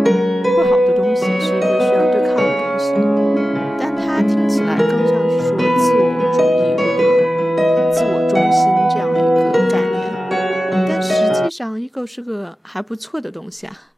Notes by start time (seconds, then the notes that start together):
Already playing: C#4
0.05 F#3 A#4
0.44 B4
0.63 B3
1.03 B3
1.22 F#3 C#5
1.41 D#4
1.62 D#5
1.79 B3
2.00 D#4
2.19 D#4
2.37 C#3 C#5
2.57 C#4
2.95 G#3
3.17 E4
3.36 C#4
3.55 C#3
3.96 E4
4.17 G#3
4.37 E4
4.58 C#4
4.77 E3 A#4
4.98 B3
5.39 B2
5.58 B3 B4
5.79 E4
5.99 E3 F#4
6.20 B3
6.39 D#5
6.59 B2
6.78 B3 C#5
6.99 B4
7.18 E3 E4
7.38 E4
7.57 D#5
7.77 B3
7.96 E4 E5
8.35 E3 F#5
8.56 E4
8.76 B4
8.96 B3
9.16 E4
9.36 B4
9.54 F#3 A#4
9.73 F#4
9.93 F#4
10.12 C#3
10.31 F#4 C#5
10.53 F#4
10.72 F#3 F#4
10.91 F#4
11.10 D#5
11.30 C#3